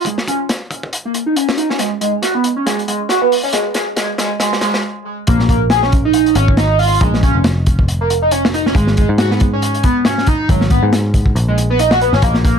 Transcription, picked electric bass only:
5.28 6.33 A#1 loud
6.35 6.98 G#1 loud
7.01 7.31 A#1 loud
7.35 8.72 F1 medium
8.75 9.05 G#1 loud
9.09 10.46 G#2 loud
10.49 10.79 G#1 loud
10.83 11.32 G#2 loud
11.35 12.09 A#1 loud
12.13 12.20 G#1 medium
12.22 12.59 A#1 loud

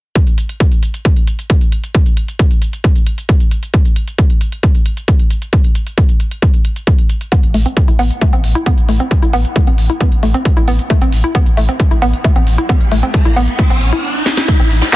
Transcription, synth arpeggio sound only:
7.32 7.41 B3 loud
7.54 7.60 A3 medium
7.66 7.74 C4 medium
7.88 7.94 E4 medium
7.99 8.08 B3 loud
8.21 8.27 A3 medium
8.33 8.41 C4 medium
8.55 8.61 E4 medium
8.66 8.75 B3 loud
8.89 8.94 A3 medium
9.00 9.08 C4 medium
9.22 9.28 E4 medium
9.33 9.42 B3 loud
9.56 9.62 A3 medium
9.67 9.76 C4 medium
9.90 9.95 E4 medium
10.01 10.09 B3 loud
10.23 10.29 A3 medium
10.34 10.43 C4 medium
10.57 10.62 E4 medium
10.68 10.76 B3 loud
10.90 10.96 A3 medium
11.02 11.10 C4 medium
11.24 11.29 E4 medium
11.35 11.44 B3 loud
11.57 11.63 A3 medium
11.69 11.77 C4 medium
11.91 11.97 E4 medium
12.02 12.11 B3 loud
12.24 12.30 A3 medium
12.36 12.44 C4 medium
12.58 12.64 E4 medium
12.69 12.78 B3 loud
12.92 12.97 A3 medium
13.03 13.11 C4 medium
13.25 13.31 E4 medium
13.36 13.45 B3 loud
13.59 13.65 A3 medium
13.70 13.79 C4 medium
13.93 13.98 E4 medium
14.48 14.54 A3 medium
14.60 14.68 C4 medium
14.82 14.88 E4 medium

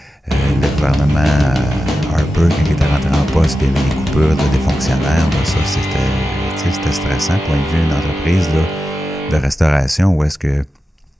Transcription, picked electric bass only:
0.32 0.47 G1 medium
0.47 0.62 G1 medium
0.63 0.77 B1 loud
0.78 0.93 G1 medium
0.94 1.09 G1 medium
1.09 1.24 G1 medium
1.25 1.40 G1 medium
1.41 1.55 G1 medium
1.56 1.71 G1 medium
1.72 1.86 G1 medium
1.87 2.02 G1 medium
2.03 2.18 G1 medium
2.18 2.33 G1 medium
2.34 2.49 G1 medium
2.50 2.65 G1 medium
2.65 2.80 D2 medium
2.81 2.95 C2 medium
2.96 3.11 C2 medium
3.12 3.27 E2 medium
3.28 3.43 C2 medium
3.44 3.59 C2 medium
3.59 3.74 C2 medium
3.75 3.90 C2 medium
3.91 4.06 C2 medium
4.07 4.22 C2 medium
4.22 4.37 C2 medium
4.39 4.53 C2 medium
4.54 4.69 C2 medium
4.69 4.84 C2 medium
4.85 4.99 C2 medium
5.00 5.15 C2 medium
5.16 5.31 C2 medium
5.32 5.41 G1 medium
5.48 9.31 G1 medium

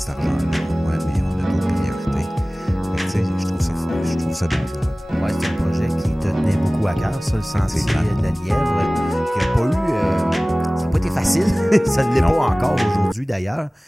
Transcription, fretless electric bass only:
0.23 0.64 E2 medium
0.70 1.10 E2 medium
1.15 1.87 F#2 medium
2.07 2.19 C#2 loud
2.68 3.09 F#2 medium
3.14 3.55 F#2 medium
3.60 4.32 E2 medium
4.51 4.64 B1 loud
5.13 5.54 E2 medium
5.59 6.00 E2 medium
6.05 6.77 D#2 medium
6.96 7.09 A#1 loud
7.58 7.70 A#1 medium
7.73 8.19 A#1 medium
8.19 8.32 D#2 medium
8.50 9.22 E2 medium
9.41 9.54 B1 medium
10.02 10.44 E2 medium
10.49 10.90 E2 medium
10.94 11.66 F#2 medium
11.86 11.99 C#2 medium
12.48 12.89 F#2 medium
12.94 13.12 F#2 medium

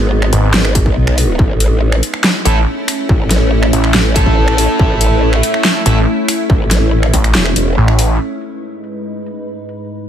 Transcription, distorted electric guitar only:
2.45 2.57 A3 medium
2.45 2.57 E4 medium
2.45 2.57 A4 medium
4.15 5.83 A3 medium
4.15 5.83 E4 medium
4.15 5.83 A4 medium
5.86 5.98 A3 medium
5.86 5.98 E4 medium
5.86 5.98 A4 medium

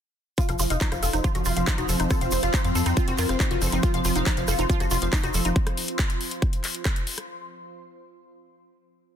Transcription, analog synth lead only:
0.38 0.43 F4 loud
0.49 0.54 F3 medium
0.59 0.65 F3 medium
0.70 0.76 D#4 loud
0.81 0.86 F3 medium
0.92 0.97 F3 medium
1.03 1.08 F4 medium
1.13 1.19 F3 medium
1.24 1.30 F3 medium
1.35 1.40 F3 medium
1.46 1.51 F4 loud
1.57 1.62 F3 medium
1.67 1.73 F3 medium
1.78 1.84 D#4 loud
1.89 1.94 F3 medium
2.00 2.05 F3 medium
2.11 2.16 A4 loud
2.21 2.27 C4 medium
2.32 2.38 C4 medium
2.43 2.48 F4 loud
2.54 2.59 C4 medium
2.64 2.70 C4 medium
2.75 2.81 A4 medium
2.86 2.92 C4 medium
2.97 3.02 C4 medium
3.08 3.13 C4 medium
3.18 3.24 A#4 loud
3.29 3.35 C4 medium
3.40 3.45 C4 medium
3.51 3.56 F4 medium
3.62 3.67 C4 medium
3.72 3.78 C4 medium
3.83 3.89 F4 loud
3.94 3.99 F3 medium
4.05 4.10 F3 medium
4.16 4.21 D#4 medium
4.26 4.32 F3 medium
4.37 4.43 F3 medium
4.48 4.53 F4 loud
4.59 4.64 F3 medium
4.70 4.75 F3 medium
4.80 4.86 F3 medium
4.91 4.97 F4 medium
5.02 5.07 F3 medium
5.13 5.18 F3 medium
5.24 5.29 D#4 loud
5.34 5.40 F3 medium
5.45 5.51 F3 medium

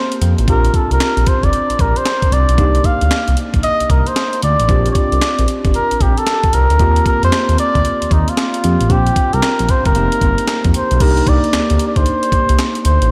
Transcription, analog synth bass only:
0.21 0.35 F2 loud
0.39 0.46 A1 medium
0.48 0.68 A#1 loud
0.91 0.98 C2 medium
1.17 1.25 A#1 medium
1.44 1.51 G1 medium
1.70 1.74 A#1 soft
1.79 1.93 A#1 medium
2.32 2.45 C2 medium
2.49 2.56 B1 medium
2.58 2.79 C2 loud
3.02 3.09 D2 medium
3.28 3.35 C2 medium
3.54 3.61 A#1 medium
3.81 3.84 C2 soft
3.90 4.03 C2 medium
4.43 4.56 D2 loud
4.60 4.67 A1 medium
4.69 4.90 A#1 loud
5.12 5.19 C2 medium
5.39 5.46 A#1 medium
5.65 5.72 G1 medium
5.92 5.95 A#1 soft
6.01 6.14 A#1 medium
6.54 6.67 C2 loud
6.70 6.77 D2 medium
6.80 7.00 D#2 loud
7.23 7.30 F2 medium
7.49 7.56 D#2 medium
7.75 7.83 D2 medium
8.02 8.06 D#2 soft
8.11 8.24 D#2 medium
8.64 8.77 F2 loud
8.81 8.88 A1 medium
8.90 9.11 A#1 loud
9.34 9.41 C2 loud
9.60 9.67 A#1 medium
9.86 9.93 G1 medium
9.96 10.09 F1 loud
10.13 10.16 G1 soft
10.22 10.35 G1 medium
10.65 10.72 F2 medium
10.92 10.99 B1 medium
11.00 11.21 C2 loud
11.27 11.40 C2 loud
11.54 11.60 D2 soft
11.71 11.78 D2 medium
11.96 12.04 D2 medium
12.32 12.39 C2 soft
12.50 12.57 C2 medium
12.85 12.98 D2 loud
13.02 13.09 A1 medium

